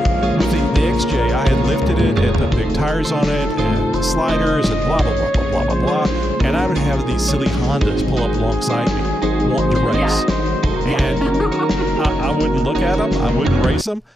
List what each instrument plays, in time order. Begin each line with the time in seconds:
Already playing: fm electric piano C#3 G#3 A#3 F4, analog synth pad C#3 G#3 A#3 F4, analog polysynth A#3 G#4 C#5, flugelhorn F5
0.04 analog synth bass A#1, overdriven electric guitar F3 A#3, muted clean electric guitar stroke, kick, closed hi-hat
0.22 fm electric piano C#3 G#3 A#3 F4, clean electric guitar F4 G#4 C#5, closed hi-hat
0.40 analog synth bass A#1, flugelhorn A#4, muted clean electric guitar stroke, snare, tambourine
0.58 muted clean electric guitar stroke, closed hi-hat
0.75 analog synth bass A#1, fm electric piano C#3 G#3 A#3 F4, clean electric guitar F4 G#4 C#5, kick, closed hi-hat
0.93 muted clean electric guitar stroke, closed hi-hat
1.09 analog synth bass A#1, overdriven electric guitar A#2 F3, muted clean electric guitar stroke, closed hi-hat
1.15 overdriven electric guitar A#3
1.28 muted clean electric guitar stroke, closed hi-hat
1.45 analog synth bass A#1, fm electric piano C#3 G#3 A#3 F4, clean electric guitar F4 G#4 C#5, kick, closed hi-hat
1.63 clean electric guitar F4 G#4 C#5, closed hi-hat
1.81 analog synth bass C#2, high tom
1.99 fm electric piano C#3 G#3 A#3 F4, muted clean electric guitar stroke, mid tom
2.16 analog synth bass E1, clean electric guitar F4 G#4 C#5, mid tom
2.34 muted clean electric guitar stroke, floor tom
2.52 analog synth bass F1, analog synth pad C3 A3 D#4 F4, fm electric piano D#3 A3 C4 F4, clean electric guitar D#4 A4 C5, flugelhorn A4, kick, closed hi-hat
2.70 muted clean electric guitar stroke, closed hi-hat
2.87 muted clean electric guitar stroke, closed hi-hat
3.05 clean electric guitar D#4 A4 C5, closed hi-hat
3.22 analog synth bass F1, muted clean electric guitar stroke, snare
3.40 muted clean electric guitar stroke, closed hi-hat
3.58 analog synth bass F1, fm electric piano D#3 A3 C4 F4, clean electric guitar D#4 A4 C5, closed hi-hat
3.75 fm electric piano D#3 A3 C4 F4, muted clean electric guitar stroke, closed hi-hat
3.93 analog synth bass F1, flugelhorn C5, muted clean electric guitar stroke, closed hi-hat
4.11 muted clean electric guitar stroke, closed hi-hat
4.28 analog synth bass F1, clean electric guitar D#4 A4 C5, flugelhorn D#5, closed hi-hat
4.46 muted clean electric guitar stroke, closed hi-hat
4.64 analog synth bass F1, snare
4.82 muted clean electric guitar stroke, closed hi-hat
4.99 analog synth bass A1, clean electric guitar D#4 A4 C5, flugelhorn C#5, kick, closed hi-hat
5.17 muted clean electric guitar stroke, closed hi-hat
5.34 analog synth bass A#1, analog synth pad C#3 G#3 A#3, fm electric piano F3 A#3 C#4 G#4, clean electric guitar F4 G#4 C#5, kick, closed hi-hat
5.52 muted clean electric guitar stroke, closed hi-hat
5.70 fm electric piano F3 A#3 C#4 G#4, flugelhorn C5, muted clean electric guitar stroke, closed hi-hat
5.87 clean electric guitar F4 G#4 C#5, closed hi-hat
6.05 analog synth bass A#1, muted clean electric guitar stroke, snare
6.22 muted clean electric guitar stroke, closed hi-hat
6.40 analog synth bass A#1, fm electric piano F3 A#3 C#4 D#4, clean electric guitar F4 G#4 C#5, flugelhorn A#4, kick, closed hi-hat
6.57 muted clean electric guitar stroke, closed hi-hat
6.75 analog synth bass A#1, clean electric guitar F4 G#4 C#5, flugelhorn G#4, closed hi-hat
6.93 muted clean electric guitar stroke, closed hi-hat
7.10 analog synth bass A#1, muted clean electric guitar stroke, closed hi-hat
7.28 clean electric guitar F4 G#4 C#5, closed hi-hat
7.45 analog synth bass A#1, snare
7.64 muted clean electric guitar stroke, closed hi-hat
7.81 analog synth bass G#1, analog synth pad D#3 C4 F#4, fm electric piano F#3 C4 D#4 G#4, clean electric guitar D#4 F#4 C5, kick, closed hi-hat
7.99 muted clean electric guitar stroke, closed hi-hat
8.17 clean electric guitar D#4 F#4 C5, flugelhorn G#4, closed hi-hat
8.34 muted clean electric guitar stroke, closed hi-hat
8.52 muted clean electric guitar stroke, closed hi-hat
8.70 clean electric guitar D#4 F#4 C5, closed hi-hat
8.87 analog synth bass G#1, snare
9.05 muted clean electric guitar stroke, closed hi-hat
9.22 analog synth bass G#1, fm electric piano F#3 C4 D#4 G#4, clean electric guitar D#4 F#4 C5, closed hi-hat
9.40 fm electric piano F#3 C4 D#4 G#4, muted clean electric guitar stroke, closed hi-hat
9.57 analog synth bass G#1, flugelhorn C5, muted clean electric guitar stroke, closed hi-hat
9.75 clean electric guitar D#4 F#4 C5, closed hi-hat
9.93 analog synth bass G#1, clean electric guitar D#4 F#4 C5, flugelhorn D#5, closed hi-hat
10.11 muted clean electric guitar stroke, closed hi-hat
10.28 analog synth bass G#1, flugelhorn C5, snare
10.46 muted clean electric guitar stroke, closed hi-hat
10.63 analog synth bass F1, clean electric guitar D#4 F#4 C5, flugelhorn A#4, kick, closed hi-hat
10.81 muted clean electric guitar stroke, closed hi-hat
10.98 analog synth bass F#1, analog synth pad D#3 A#3 C#4, fm electric piano F#3 C#4 D#4 A#4, clean electric guitar D#4 F#4 C#5, kick, closed hi-hat
11.16 muted clean electric guitar stroke, closed hi-hat
11.34 fm electric piano F#3 C#4 D#4 A#4, muted clean electric guitar stroke, closed hi-hat
11.52 clean electric guitar D#4 F#4 C#5, closed hi-hat
11.69 analog synth bass F#1, muted clean electric guitar stroke, snare
11.87 muted clean electric guitar stroke, closed hi-hat
12.04 analog synth bass F#1, fm electric piano F#3 C#4 D#4 A#4, clean electric guitar D#4 F#4 C#5, kick, closed hi-hat
12.22 muted clean electric guitar stroke, closed hi-hat
12.40 analog synth bass F#1, muted clean electric guitar stroke, closed hi-hat
12.57 muted clean electric guitar stroke, closed hi-hat
12.75 analog synth bass F#1, clean electric guitar D#4 F#4 C#5, closed hi-hat
12.92 clean electric guitar D#4 F#4 C#5, closed hi-hat
13.10 analog synth bass F#1, snare
13.28 muted clean electric guitar stroke, high tom
13.45 analog synth bass F1, clean electric guitar D#4 F#4 C#5, mid tom
13.63 muted clean electric guitar stroke, floor tom